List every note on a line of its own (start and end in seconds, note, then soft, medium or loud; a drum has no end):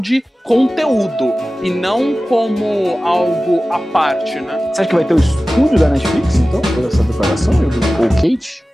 0.50 0.69 A2 medium
0.50 0.69 E3 medium
0.50 0.69 F#3 medium
0.50 0.69 A3 medium
0.50 0.68 C#4 medium
0.50 0.67 F#4 medium
0.50 0.79 F#5 loud
0.69 0.79 F#3 soft
0.69 0.79 A3 soft
0.69 0.79 C#4 medium
0.69 0.79 F#4 medium
0.79 0.98 A2 medium
0.79 0.98 E3 medium
0.79 0.98 F#3 medium
0.79 0.97 A3 medium
0.79 0.97 C#4 medium
0.79 0.96 F#4 medium
0.79 1.08 E5 medium
0.97 1.07 F#3 soft
0.97 1.08 A3 soft
0.97 1.08 C#4 soft
0.97 1.09 F#4 medium
1.08 1.27 F#3 medium
1.08 1.27 A3 medium
1.08 1.26 C#4 medium
1.08 1.25 F#4 medium
1.08 1.38 E5 loud
1.26 1.37 F#3 soft
1.26 1.38 A3 soft
1.26 1.38 C#4 soft
1.26 1.38 F#4 medium
1.38 1.57 A2 medium
1.38 1.57 E3 medium
1.38 1.57 F#3 medium
1.38 1.57 A3 medium
1.38 1.56 C#4 medium
1.38 1.56 F#4 medium
1.38 1.69 C#5 medium
1.57 1.67 F#3 soft
1.57 1.67 A3 soft
1.57 1.68 C#4 medium
1.57 1.68 F#4 medium
1.67 1.86 A2 medium
1.67 1.86 E3 medium
1.67 1.86 F#3 medium
1.67 1.86 A3 medium
1.67 1.85 C#4 medium
1.67 1.85 F#4 medium
1.67 1.98 B4 loud
1.86 1.96 F#3 soft
1.86 1.97 A3 medium
1.86 1.97 C#4 medium
1.86 1.97 F#4 soft
1.97 2.15 A2 medium
1.97 2.15 E3 medium
1.97 2.16 F#3 medium
1.97 2.16 A3 medium
1.97 2.15 C#4 medium
1.97 2.14 F#4 medium
1.97 2.17 A4 medium
2.15 2.25 F#3 soft
2.15 2.26 A3 soft
2.15 2.26 C#4 medium
2.15 2.26 F#4 medium
2.15 2.70 C#5 medium
2.26 2.44 F#3 medium
2.26 2.45 A3 medium
2.26 2.45 C#4 medium
2.26 2.44 F#4 medium
2.45 2.55 F#3 soft
2.45 2.56 A3 soft
2.45 2.56 C#4 soft
2.45 2.56 F#4 medium
2.56 2.74 A2 medium
2.56 2.74 E3 medium
2.56 2.74 F#3 medium
2.56 2.73 A3 loud
2.56 2.72 C#4 medium
2.56 2.72 F#4 medium
2.73 2.84 F#3 medium
2.73 2.84 A3 medium
2.73 2.84 C#4 medium
2.73 2.84 F#4 medium
2.84 3.03 A2 medium
2.84 3.03 E3 medium
2.84 3.03 F#3 medium
2.84 3.03 A3 medium
2.84 3.02 C#4 medium
2.84 3.02 F#4 medium
2.84 3.12 F#5 loud
3.03 3.13 F#3 soft
3.03 3.13 A3 soft
3.03 3.14 C#4 soft
3.03 3.14 F#4 medium
3.14 3.32 A2 medium
3.14 3.32 E3 medium
3.14 3.32 F#3 medium
3.14 3.32 A3 medium
3.14 3.32 C#4 medium
3.14 3.31 F#4 medium
3.14 3.42 E5 medium
3.32 3.41 F#3 soft
3.32 3.42 A3 medium
3.32 3.43 C#4 medium
3.32 3.43 F#4 medium
3.42 3.61 F#3 medium
3.42 3.61 A3 medium
3.42 3.61 C#4 medium
3.42 3.60 F#4 medium
3.42 3.73 E5 medium
3.61 3.71 F#3 soft
3.61 3.71 A3 medium
3.61 3.72 C#4 soft
3.61 3.72 F#4 medium
3.72 3.90 A2 medium
3.72 3.90 E3 medium
3.72 3.90 F#3 medium
3.72 3.90 A3 medium
3.72 3.90 C#4 medium
3.72 3.88 F#4 medium
3.72 4.03 C#5 medium
3.90 4.01 F#3 soft
3.90 4.01 A3 soft
3.90 4.01 C#4 medium
3.90 4.01 F#4 medium
4.01 4.19 A2 medium
4.01 4.20 E3 medium
4.01 4.20 F#3 medium
4.01 4.20 A3 medium
4.01 4.19 C#4 medium
4.01 4.18 F#4 medium
4.01 4.29 E5 loud
4.19 4.30 F#3 soft
4.19 4.30 A3 soft
4.19 4.30 C#4 medium
4.19 4.30 F#4 medium
4.29 4.49 A2 medium
4.29 4.49 E3 medium
4.29 4.49 F#3 medium
4.29 4.48 A3 medium
4.29 4.47 C#4 medium
4.29 4.46 F#4 medium
4.29 4.48 F#5 medium
4.48 4.57 F#3 soft
4.48 4.58 A3 soft
4.48 4.58 C#4 medium
4.48 4.59 F#4 medium
4.48 5.03 E5 medium
4.59 4.77 F#3 medium
4.59 4.77 A3 medium
4.59 4.76 C#4 medium
4.59 4.75 F#4 medium
4.77 4.87 F#3 soft
4.77 4.87 A3 soft
4.77 4.87 C#4 medium
4.77 4.88 F#4 soft
4.88 5.07 A2 medium
4.88 5.07 E3 medium
4.88 5.07 F#3 medium
4.88 5.07 A3 medium
4.88 5.06 C#4 medium
4.88 5.06 F#4 medium
5.07 5.16 F#3 soft
5.07 5.17 A3 medium
5.07 5.17 C#4 medium
5.07 5.17 F#4 medium
5.17 5.34 A1 loud
5.17 5.36 A2 medium
5.17 5.36 E3 medium
5.17 5.36 F#3 medium
5.17 5.36 A3 medium
5.17 5.36 C#4 medium
5.17 5.35 F#4 medium
5.17 5.45 C#5 loud
5.17 kick loud
5.17 closed hi-hat medium
5.36 5.46 F#3 soft
5.36 5.46 A3 soft
5.36 5.46 C#4 medium
5.36 5.47 F#4 medium
5.36 snare soft
5.36 closed hi-hat medium
5.46 5.63 D2 medium
5.46 5.65 A2 medium
5.46 5.65 E3 medium
5.46 5.65 F#3 medium
5.46 5.64 A3 medium
5.46 5.64 C#4 medium
5.46 5.63 F#4 medium
5.46 5.76 E5 medium
5.46 snare medium
5.46 closed hi-hat medium
5.64 5.75 F#3 soft
5.64 5.76 A3 soft
5.64 5.76 C#4 soft
5.64 5.76 F#4 medium
5.64 closed hi-hat medium
5.76 5.92 E2 medium
5.76 5.95 F#3 medium
5.76 5.95 A3 medium
5.76 5.94 C#4 medium
5.76 5.93 F#4 medium
5.76 6.22 E5 loud
5.76 kick loud
5.76 snare soft
5.76 closed hi-hat medium
5.94 6.05 F#3 soft
5.94 6.05 A3 soft
5.94 6.05 C#4 soft
5.94 6.05 F#4 medium
5.94 snare soft
5.94 closed hi-hat medium
6.05 6.21 F#2 medium
6.05 6.24 A2 medium
6.05 6.24 E3 medium
6.05 6.24 F#3 medium
6.05 6.24 A3 medium
6.05 6.23 C#4 medium
6.05 6.23 F#4 medium
6.05 snare loud
6.05 closed hi-hat medium
6.22 6.34 F#3 soft
6.22 6.35 A3 soft
6.22 6.35 C#4 soft
6.22 6.35 F#4 soft
6.22 6.50 C#5 medium
6.22 kick medium
6.22 snare soft
6.22 closed hi-hat medium
6.34 6.53 A2 medium
6.34 6.53 E3 medium
6.34 6.54 F#3 medium
6.34 6.53 A3 medium
6.34 6.53 C#4 medium
6.34 6.52 F#4 medium
6.34 kick loud
6.34 closed hi-hat loud
6.51 6.63 C#2 medium
6.51 6.64 A3 soft
6.51 6.64 C#4 medium
6.51 6.64 F#4 medium
6.51 6.81 B4 medium
6.51 closed hi-hat medium
6.55 6.63 F#3 soft
6.63 6.80 C#2 medium
6.63 6.83 E3 medium
6.63 6.83 F#3 medium
6.63 6.82 A3 medium
6.63 6.81 C#4 medium
6.63 6.80 F#4 medium
6.63 snare loud
6.63 closed hi-hat medium
6.81 6.91 F#3 soft
6.81 6.92 A3 medium
6.81 6.92 C#4 medium
6.81 6.93 F#4 medium
6.81 6.93 A4 medium
6.81 closed hi-hat medium
6.92 7.09 E2 medium
6.92 7.11 F#3 medium
6.92 7.12 A3 medium
6.92 7.11 C#4 medium
6.92 7.10 F#4 medium
6.92 7.12 B4 medium
6.92 kick loud
6.92 closed hi-hat medium
7.11 7.22 F#3 soft
7.11 7.22 A3 medium
7.11 7.22 C#4 medium
7.11 7.22 F#4 medium
7.11 7.38 C#5 medium
7.11 muted upright bass stroke medium
7.11 closed hi-hat medium
7.22 7.38 G2 medium
7.22 7.41 A2 medium
7.22 7.41 E3 medium
7.22 7.41 F#3 medium
7.22 7.41 A3 medium
7.22 7.41 C#4 medium
7.22 7.40 F#4 medium
7.22 snare loud
7.22 closed hi-hat medium
7.41 7.51 F#3 soft
7.41 7.51 A3 soft
7.41 7.52 C#4 medium
7.41 7.52 F#4 soft
7.41 kick medium
7.41 closed hi-hat medium
7.50 7.68 A1 medium
7.50 7.70 A2 medium
7.50 7.70 E3 medium
7.50 7.70 F#3 medium
7.50 7.71 A3 medium
7.50 7.70 C#4 medium
7.50 7.69 F#4 medium
7.50 7.80 C#5 loud
7.50 kick loud
7.50 closed hi-hat medium
7.70 7.81 F#3 medium
7.70 7.81 A3 soft
7.70 7.81 C#4 medium
7.70 7.81 F#4 medium
7.70 snare soft
7.70 closed hi-hat medium
7.80 7.97 D2 medium
7.80 8.00 A2 medium
7.80 8.00 E3 medium
7.80 8.00 F#3 medium
7.80 7.99 A3 medium
7.80 7.99 C#4 loud
7.80 7.98 F#4 medium
7.80 8.09 E5 medium
7.80 snare loud
7.80 closed hi-hat medium
7.99 8.09 F#3 medium
7.99 8.10 A3 medium
7.99 8.11 C#4 medium
7.99 8.10 F#4 medium
7.99 closed hi-hat medium
8.10 8.23 E2 medium
8.10 8.23 F#3 medium
8.10 8.23 A3 medium
8.10 8.23 C#4 medium
8.10 8.23 F#4 medium
8.10 8.23 E5 medium
8.10 kick loud
8.10 closed hi-hat medium